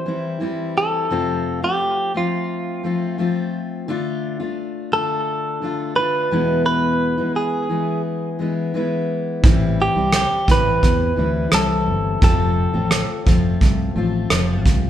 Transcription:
Already playing: clean electric guitar C5
0.06 steel-string acoustic guitar E3 G3 C4 E4
0.40 steel-string acoustic guitar E3 G3 C4 E4
0.78 clean electric guitar A4
1.10 steel-string acoustic guitar F2 C3 F3 A3 C4 F4
1.62 steel-string acoustic guitar F3 A3 C4 F4, clean electric guitar G4
2.14 steel-string acoustic guitar F3 A3 C4 F4, clean electric guitar F4
2.83 steel-string acoustic guitar F3 A3 C4 F4
3.18 steel-string acoustic guitar F3 A3 C4 F4
3.88 steel-string acoustic guitar D3 A3 D4 F4
4.40 steel-string acoustic guitar A3 D4 F4
4.92 steel-string acoustic guitar D3 A3 D4 F4, clean electric guitar A4
5.62 steel-string acoustic guitar D3 A3 D4 F4
5.96 steel-string acoustic guitar D3 A3 D4 F4, clean electric guitar B4
6.31 steel-string acoustic guitar E2 B2 E3 G#3 B3 E4
6.66 clean electric guitar B4
7.18 steel-string acoustic guitar E3 G#3 B3 E4
7.36 clean electric guitar G#4
7.69 steel-string acoustic guitar E3 G#3 B3 E4
8.39 steel-string acoustic guitar E3 G#3 B3 E4
8.74 steel-string acoustic guitar E3 G#3 B3 E4
9.43 fretless electric bass A1, steel-string acoustic guitar A2 E3 G3 C4 E4, kick
9.82 clean electric guitar G4
9.96 fretless electric bass C2, steel-string acoustic guitar G3 C4 E4
10.13 clean electric guitar G4, cross-stick
10.47 fretless electric bass A1, steel-string acoustic guitar E3 G3 C4 E4, kick
10.51 clean electric guitar B4
10.83 fretless electric bass E2, kick, cross-stick
11.16 fretless electric bass D2, steel-string acoustic guitar E3 G3 C4 E4
11.51 fretless electric bass C2, steel-string acoustic guitar E3 G3 C4 E4, clean electric guitar A4, cross-stick
11.88 fretless electric bass G1
12.21 fretless electric bass F1, steel-string acoustic guitar F2 C3 F3 A3 C4 F4, clean electric guitar A4, kick
12.73 fretless electric bass A1, steel-string acoustic guitar F3 A3 C4 F4
12.91 cross-stick
13.26 fretless electric bass F1, steel-string acoustic guitar F3 A3 C4 F4, kick
13.61 fretless electric bass C2, kick
13.96 fretless electric bass A1, steel-string acoustic guitar F3 A3 C4 F4
14.30 fretless electric bass F1, steel-string acoustic guitar F3 A3 C4 F4, cross-stick
14.66 fretless electric bass C2, kick

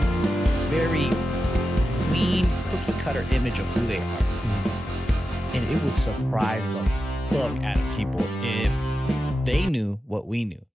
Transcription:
Already playing: distorted electric guitar A#2 F3, overdriven electric guitar A#2 D3 A#3 D4 F4, string machine A#3 D4 F4, tenor saxophone F4
0.02 picked electric bass F2, kick, ride
0.22 picked electric bass G2, distorted electric guitar A#2 F3, overdriven electric guitar D3 A#3 D4 F4, tenor saxophone D4, snare, ride
0.44 picked electric bass F1, overdriven electric guitar F2 C3 F3 A3 C4 F4, string machine A3 F4 G4, kick, crash
0.48 overdriven electric guitar F4
0.67 picked electric bass A#1, overdriven electric guitar F2 C3 F3 A3 C4 F4, tenor saxophone C4
0.89 picked electric bass F1, ride
1.01 snare
1.10 picked electric bass F1, overdriven electric guitar F2 C3 F3 A3 C4 F4, snare, ride
1.33 picked electric bass F1, distorted electric guitar F2 C3, overdriven electric guitar F3 A3 C4 F4, ride
1.44 kick
1.55 picked electric bass F1, distorted electric guitar F2 C3, overdriven electric guitar F3 A3 C4 F4, kick, ride
1.77 picked electric bass A#1, kick, ride
1.98 picked electric bass F1, distorted electric guitar F2 C3, overdriven electric guitar F3 A3 C4 F4, snare
2.11 snare
2.19 distorted electric guitar F2 C3, overdriven electric guitar F3 A3 C4 F4, snare
2.33 snare
2.41 picked electric bass F1, overdriven electric guitar F2 C3 F3 A3 C4 F4, kick, closed hi-hat
2.64 picked electric bass F1, overdriven electric guitar F2 C3 F3 A3 C4 F4, closed hi-hat
2.77 snare
2.86 picked electric bass F1, overdriven electric guitar F2 C3 F3 A3 C4 F4, snare, closed hi-hat
3.08 picked electric bass F1, overdriven electric guitar F2 C3 F3 A3 C4 F4, closed hi-hat
3.30 picked electric bass F1, overdriven electric guitar F2 C3 F3 A3 C4 F4, kick, closed hi-hat
3.51 picked electric bass F1, overdriven electric guitar F2 C3 F3 A3 C4 F4, closed hi-hat
3.74 picked electric bass F1, overdriven electric guitar F2 C3 F3 A3 C4 F4, snare, closed hi-hat
3.96 overdriven electric guitar F2 C3 F3 A3 C4 F4, picked electric bass F2, closed hi-hat
4.17 picked electric bass F1, overdriven electric guitar F2 C3 F3 A3 C4 F4, kick, closed hi-hat
4.39 picked electric bass F1, overdriven electric guitar F2 C3 F3 A3 C4 F4, closed hi-hat
4.61 picked electric bass F1, overdriven electric guitar F2 C3 F3 A3 C4 F4
4.65 overdriven electric guitar F4, snare, closed hi-hat
4.84 picked electric bass F1, overdriven electric guitar F2 C3 F3 A3 C4 F4, closed hi-hat
5.05 picked electric bass F1, overdriven electric guitar F2 C3 F3 A3 C4 F4
5.09 kick, closed hi-hat
5.28 picked electric bass F1, overdriven electric guitar F2 C3 F3 A3 C4 F4, closed hi-hat
5.49 overdriven electric guitar F2 C3 F3 A3 C4 F4
5.53 picked electric bass F1, overdriven electric guitar A3 F4, snare
5.72 overdriven electric guitar F2 C3 F3 A3 C4 F4, picked electric bass F2, snare
5.87 snare
5.95 picked electric bass C2, overdriven electric guitar C3, kick, closed hi-hat
6.17 picked electric bass C2, overdriven electric guitar C3, closed hi-hat
6.40 picked electric bass G2, overdriven electric guitar G3, snare, closed hi-hat
6.64 closed hi-hat
6.85 picked electric bass C2, overdriven electric guitar C3, kick, closed hi-hat
7.09 closed hi-hat
7.30 picked electric bass D2, overdriven electric guitar D3, snare, closed hi-hat
7.52 picked electric bass C2, overdriven electric guitar C3, closed hi-hat
7.74 picked electric bass C2, overdriven electric guitar C3, kick, closed hi-hat
7.97 picked electric bass C2, overdriven electric guitar C3, closed hi-hat
8.18 picked electric bass G2, overdriven electric guitar G3, snare, closed hi-hat
8.42 closed hi-hat
8.64 picked electric bass C2, overdriven electric guitar C3, kick, closed hi-hat
8.87 closed hi-hat
9.07 picked electric bass D2, overdriven electric guitar D3, snare, closed hi-hat
9.20 snare
9.30 picked electric bass C2, overdriven electric guitar C3, closed hi-hat
9.52 picked electric bass C2, overdriven electric guitar C3, kick, closed hi-hat

